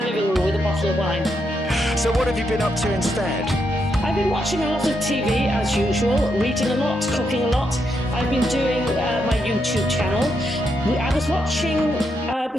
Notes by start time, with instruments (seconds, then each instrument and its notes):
Already playing: clean electric guitar C#3 F3 G#3 D#4, overdriven electric guitar G#3 D#4 F4, string section C#4 G#4 D#5 F5
0.14 clean electric guitar D#4
0.35 picked electric bass D#2, overdriven electric guitar D#3 A#3 D#4 G4, clean electric guitar D#3, string section D#3 D#4 A#4 G5, electric slide guitar D#5, kick, floor tom, tambourine
0.59 clean electric guitar A#3
0.78 clean electric guitar G3, overdriven electric guitar A#3 D#4 G4, electric slide guitar C#5
1.04 clean electric guitar A#3
1.24 overdriven electric guitar D#3 A#3 D#4 G4, clean electric guitar G3, electric slide guitar D#5, snare, tambourine
1.48 clean electric guitar D#4
1.69 picked electric bass C2, clean electric guitar A#3, overdriven electric guitar A#3 D#4 G4, electric slide guitar F5, floor tom, tambourine
1.93 clean electric guitar D#4
2.13 overdriven electric guitar D#3 A#3 D#4 G4, clean electric guitar D#3, kick, floor tom, tambourine
2.38 clean electric guitar A#3
2.58 picked electric bass A#1, clean electric guitar G3, overdriven electric guitar A#3 D#4 G4, tambourine
2.82 clean electric guitar A#3, floor tom
2.91 celesta D#5
2.95 celesta A#5
3.03 overdriven electric guitar D#3 A#3 D#4 G4, clean electric guitar G3, snare, tambourine
3.27 clean electric guitar D#4
3.43 electric slide guitar G#5
3.47 picked electric bass G1, clean electric guitar A#3, overdriven electric guitar A#3 D#4 G4, electric slide guitar G5, floor tom, tambourine
3.72 clean electric guitar D#4
3.92 picked electric bass G#1, overdriven electric guitar G#2 D#3 G#3 C4 D#4 G#4, clean electric guitar G#2, string section G#3 G#4 C5 D#5, electric slide guitar G#5, kick, floor tom, tambourine
4.17 clean electric guitar C4
4.37 clean electric guitar G#3, overdriven electric guitar C4 D#4 G#4, electric slide guitar F5
4.41 overdriven electric guitar G#3
4.62 clean electric guitar C4
4.82 overdriven electric guitar G#2 D#3 G#3 C4 D#4 G#4, clean electric guitar D#3, snare, tambourine
4.86 electric slide guitar D#5
5.04 clean electric guitar D#4, celesta C5
5.23 overdriven electric guitar G#4, electric slide guitar G#5
5.28 picked electric bass C2, overdriven electric guitar G#3 C4 D#4, clean electric guitar C4, electric slide guitar G5, floor tom, tambourine
5.52 clean electric guitar D#4
5.72 clean electric guitar G#2, overdriven electric guitar G#3 C4 D#4 G#4, electric slide guitar F5, floor tom, tambourine
5.97 clean electric guitar C4
6.16 clean electric guitar G#3, overdriven electric guitar C4 D#4 G#4, electric slide guitar D#5, kick, tambourine
6.20 overdriven electric guitar G#3
6.40 clean electric guitar C4, floor tom
6.61 overdriven electric guitar G#2 D#3 G#3 C4 D#4 G#4, clean electric guitar D#3, electric slide guitar C5, snare, tambourine
6.86 clean electric guitar D#4
7.06 overdriven electric guitar G#3 C4 D#4 G#4, clean electric guitar C4, floor tom, tambourine
7.31 clean electric guitar D#4
7.51 picked electric bass B1, overdriven electric guitar B2 D#3 F#3 B3 D#4 B4, clean electric guitar B2, string section B3 B4 F#5, kick, floor tom, tambourine
7.75 clean electric guitar B3
7.96 clean electric guitar F#3, overdriven electric guitar F#3 B3 D#4 B4
8.20 clean electric guitar B3, floor tom
8.41 overdriven electric guitar B2 D#3 F#3 B3 D#4 B4, clean electric guitar D#3, electric slide guitar B4, celesta D#5, snare, tambourine
8.48 celesta G#5
8.53 celesta A#5
8.64 clean electric guitar D#4
8.86 picked electric bass G#1, overdriven electric guitar F#3 B3 D#4 B4, clean electric guitar B3, electric slide guitar C#5, floor tom, tambourine
9.09 clean electric guitar D#4
9.31 clean electric guitar B2, overdriven electric guitar F#3 B3 D#4 B4, electric slide guitar D#5, string section F5, kick, floor tom, tambourine
9.54 clean electric guitar B3, celesta C#5
9.75 picked electric bass F#1, clean electric guitar F#3, overdriven electric guitar F#3 B3 D#4 B4, tambourine
9.99 clean electric guitar B3, floor tom
10.20 overdriven electric guitar B2 D#3 F#3 B3 D#4 B4, clean electric guitar D#3, snare, tambourine
10.44 clean electric guitar D#4
10.59 celesta D#5
10.63 picked electric bass C#2, clean electric guitar B3, overdriven electric guitar D#4 B4, electric slide guitar F5, celesta G#5, tambourine
10.67 overdriven electric guitar F#3 B3
10.88 clean electric guitar D#4
11.09 picked electric bass D#2, overdriven electric guitar D#3 G#3 D#4 A#4, string section D#3 A#3 G#4, clean electric guitar D#3, electric slide guitar D#5, kick, floor tom, tambourine
11.33 clean electric guitar A#3
11.55 clean electric guitar G#3, overdriven electric guitar G#3 D#4 A#4
11.78 clean electric guitar A#3, floor tom
12.00 overdriven electric guitar D#3 G#3 D#4 A#4, snare, tambourine
12.22 clean electric guitar D#4